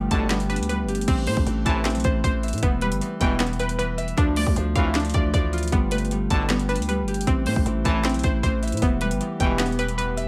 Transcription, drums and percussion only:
0.11 kick medium
0.11 closed hi-hat medium
0.30 finger snap medium
0.30 snare loud
0.30 closed hi-hat medium
0.40 closed hi-hat medium
0.50 closed hi-hat soft
0.56 closed hi-hat medium
0.63 closed hi-hat medium
0.69 closed hi-hat medium
0.88 closed hi-hat soft
0.95 closed hi-hat medium
1.01 closed hi-hat medium
1.08 kick loud
1.08 closed hi-hat medium
1.08 crash loud
1.27 open hi-hat medium
1.37 kick loud
1.47 closed hi-hat medium
1.66 kick medium
1.66 closed hi-hat medium
1.85 finger snap loud
1.85 snare loud
1.85 closed hi-hat medium
1.90 closed hi-hat medium
1.95 closed hi-hat medium
2.00 closed hi-hat medium
2.04 kick loud
2.04 closed hi-hat medium
2.24 kick medium
2.24 closed hi-hat medium
2.43 closed hi-hat soft
2.48 closed hi-hat medium
2.53 closed hi-hat medium
2.58 closed hi-hat medium
2.63 kick loud
2.63 closed hi-hat medium
2.81 closed hi-hat soft
2.81 open hi-hat medium
2.92 closed hi-hat medium
3.01 closed hi-hat medium
3.21 kick loud
3.21 closed hi-hat medium
3.40 finger snap medium
3.40 snare loud
3.40 closed hi-hat medium
3.47 closed hi-hat medium
3.53 closed hi-hat soft
3.59 closed hi-hat medium
3.69 closed hi-hat medium
3.79 closed hi-hat medium
3.98 closed hi-hat medium
4.08 closed hi-hat soft
4.18 kick loud
4.18 closed hi-hat medium
4.36 open hi-hat medium
4.47 kick loud
4.56 closed hi-hat medium
4.76 kick medium
4.76 closed hi-hat medium
4.95 finger snap loud
4.95 snare loud
4.95 closed hi-hat medium
5.00 closed hi-hat medium
5.05 closed hi-hat medium
5.10 closed hi-hat medium
5.14 kick loud
5.14 closed hi-hat medium
5.34 kick medium
5.34 closed hi-hat medium
5.53 closed hi-hat soft
5.58 closed hi-hat medium
5.63 closed hi-hat medium
5.68 closed hi-hat medium
5.72 kick loud
5.72 closed hi-hat medium
5.91 closed hi-hat medium
5.91 open hi-hat medium
5.98 closed hi-hat medium
6.05 closed hi-hat soft
6.11 closed hi-hat medium
6.30 kick medium
6.30 closed hi-hat medium
6.50 finger snap loud
6.50 snare loud
6.50 closed hi-hat medium
6.59 closed hi-hat medium
6.69 closed hi-hat soft
6.76 closed hi-hat medium
6.82 closed hi-hat medium
6.89 closed hi-hat medium
7.08 closed hi-hat soft
7.14 closed hi-hat medium
7.21 closed hi-hat medium
7.27 kick loud
7.27 closed hi-hat medium
7.46 open hi-hat medium
7.56 kick medium
7.66 closed hi-hat medium
7.85 kick medium
7.85 closed hi-hat medium
8.05 finger snap loud
8.05 snare loud
8.05 closed hi-hat medium
8.09 closed hi-hat medium
8.14 closed hi-hat medium
8.19 closed hi-hat medium
8.23 kick loud
8.23 closed hi-hat medium
8.43 kick medium
8.43 closed hi-hat medium
8.63 closed hi-hat soft
8.68 closed hi-hat medium
8.72 closed hi-hat medium
8.77 closed hi-hat medium
8.82 kick loud
8.82 closed hi-hat medium
9.01 closed hi-hat soft
9.01 open hi-hat medium
9.11 closed hi-hat medium
9.21 closed hi-hat medium
9.40 kick medium
9.40 closed hi-hat medium
9.59 finger snap loud
9.59 snare loud
9.59 closed hi-hat medium
9.66 closed hi-hat medium
9.72 closed hi-hat soft
9.79 closed hi-hat medium
9.88 closed hi-hat medium
9.99 closed hi-hat medium
10.18 closed hi-hat medium

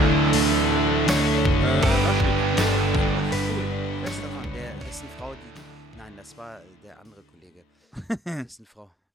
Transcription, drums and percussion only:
0.33 open hi-hat medium
1.08 snare loud
1.08 open hi-hat medium
1.08 tambourine loud
1.45 kick medium
1.83 kick loud
1.83 open hi-hat medium
2.20 kick medium
2.57 snare loud
2.57 open hi-hat medium
2.57 tambourine loud
2.95 kick medium
3.32 open hi-hat medium
4.06 snare loud
4.06 open hi-hat medium
4.06 tambourine medium
4.44 kick medium
4.81 kick loud
4.81 open hi-hat medium
5.19 kick medium
5.56 snare loud
5.56 open hi-hat medium
5.56 tambourine loud
5.93 kick medium
6.30 open hi-hat medium
7.05 open hi-hat medium
7.05 tambourine loud

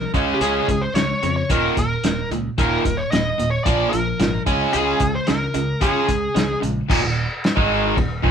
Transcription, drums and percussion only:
0.14 kick medium
0.14 closed hi-hat soft
0.41 closed hi-hat medium
0.68 kick medium
0.68 closed hi-hat medium
0.95 snare medium
0.95 closed hi-hat medium
1.23 closed hi-hat medium
1.50 kick loud
1.50 closed hi-hat medium
1.77 kick medium
1.77 closed hi-hat medium
2.04 snare loud
2.04 closed hi-hat medium
2.32 closed hi-hat medium
2.58 kick loud
2.58 closed hi-hat medium
2.85 kick medium
2.85 closed hi-hat medium
3.12 snare medium
3.12 closed hi-hat medium
3.39 closed hi-hat medium
3.66 kick loud
3.66 closed hi-hat medium
3.93 closed hi-hat soft
4.20 snare loud
4.20 closed hi-hat medium
4.47 kick medium
4.47 closed hi-hat soft
4.73 closed hi-hat medium
5.00 kick medium
5.00 closed hi-hat medium
5.27 snare medium
5.27 closed hi-hat medium
5.54 closed hi-hat medium
5.81 kick loud
5.81 closed hi-hat medium
6.09 kick medium
6.09 closed hi-hat medium
6.36 snare loud
6.36 closed hi-hat medium
6.63 closed hi-hat medium
6.90 kick loud
6.90 crash loud
6.90 crash medium
7.44 snare loud
7.44 crash medium
7.57 kick loud
7.97 kick medium
7.97 crash medium
8.24 kick loud

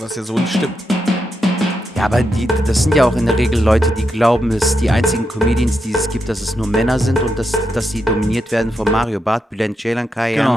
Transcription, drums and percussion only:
0.26 shaker soft
0.37 snare soft
0.37 shaker medium
0.53 snare soft
0.53 shaker medium
0.63 shaker soft
0.79 shaker medium
0.90 snare medium
0.90 shaker medium
1.06 snare medium
1.06 shaker medium
1.32 shaker medium
1.43 snare medium
1.43 shaker medium
1.58 snare medium
1.58 shaker medium
1.70 shaker soft
1.85 shaker soft
1.96 floor tom medium
1.96 shaker medium
2.12 floor tom medium
2.12 shaker soft
2.32 floor tom medium
2.39 shaker soft
2.49 cross-stick loud
2.49 shaker medium
2.65 shaker medium
2.76 mid tom medium
2.76 shaker soft
2.92 cross-stick medium
2.92 shaker medium
3.03 shaker medium
3.18 shaker medium
3.29 cross-stick medium
3.29 shaker medium
3.45 shaker medium
3.55 shaker medium
3.71 shaker medium
3.82 cross-stick medium
3.98 shaker soft
4.08 shaker medium
4.24 shaker medium
4.51 shaker medium
4.62 cross-stick medium
4.62 shaker medium
4.78 shaker medium
4.88 mid tom medium
4.88 shaker soft
5.04 cross-stick loud
5.04 shaker medium
5.15 shaker medium
5.30 shaker medium
5.41 cross-stick medium
5.41 shaker medium
5.57 shaker medium
5.68 shaker medium
5.83 shaker medium
5.95 cross-stick medium
6.10 shaker soft
6.21 shaker medium
6.37 shaker medium
6.63 shaker soft
6.74 cross-stick medium
6.74 shaker medium
6.90 shaker medium
7.00 mid tom medium
7.00 shaker soft
7.16 cross-stick medium
7.16 shaker medium
7.27 shaker medium
7.43 shaker medium
7.54 cross-stick medium
7.54 shaker medium
7.69 shaker medium
7.80 shaker medium
7.96 shaker medium
8.07 cross-stick medium
8.23 shaker soft
8.33 shaker medium
8.49 shaker medium
8.76 shaker soft
8.87 cross-stick loud
8.87 shaker medium

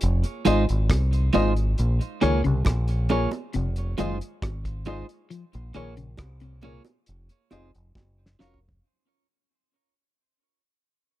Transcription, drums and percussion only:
0.01 closed hi-hat medium
0.24 closed hi-hat medium
0.45 closed hi-hat medium
0.45 high bongo medium
0.69 closed hi-hat medium
0.90 kick loud
0.90 cross-stick loud
0.90 closed hi-hat loud
0.90 high bongo medium
1.13 closed hi-hat medium
1.33 closed hi-hat medium
1.33 low bongo medium
1.56 closed hi-hat medium
1.78 closed hi-hat medium
2.01 closed hi-hat soft
2.21 cross-stick medium
2.21 closed hi-hat medium
2.44 closed hi-hat soft
2.65 kick loud
2.65 cross-stick loud
2.65 closed hi-hat medium
2.65 high bongo medium
2.88 closed hi-hat soft
3.09 closed hi-hat medium
3.09 low bongo medium
3.31 closed hi-hat medium
3.31 high bongo medium
3.53 closed hi-hat medium
3.76 closed hi-hat medium
3.98 closed hi-hat medium
3.98 high bongo medium
4.21 closed hi-hat medium
4.42 kick loud
4.42 cross-stick loud
4.42 closed hi-hat medium
4.42 high bongo medium
4.65 kick medium
4.65 closed hi-hat medium
4.85 closed hi-hat medium
4.85 low bongo medium
5.09 closed hi-hat medium
5.31 closed hi-hat medium
5.53 closed hi-hat soft
5.74 closed hi-hat medium
5.97 closed hi-hat soft
6.17 kick loud
6.17 cross-stick loud
6.17 closed hi-hat medium
6.17 high bongo medium
6.40 closed hi-hat soft
6.62 closed hi-hat medium
6.62 low bongo medium
6.85 closed hi-hat medium
6.85 high bongo medium
7.06 closed hi-hat medium
7.29 closed hi-hat medium
7.51 closed hi-hat medium
7.51 high bongo medium
7.75 closed hi-hat medium
7.95 kick loud
7.95 snare medium
7.95 high bongo medium
8.26 snare medium
8.40 snare medium
8.40 low bongo medium
8.54 floor tom medium
8.69 floor tom medium

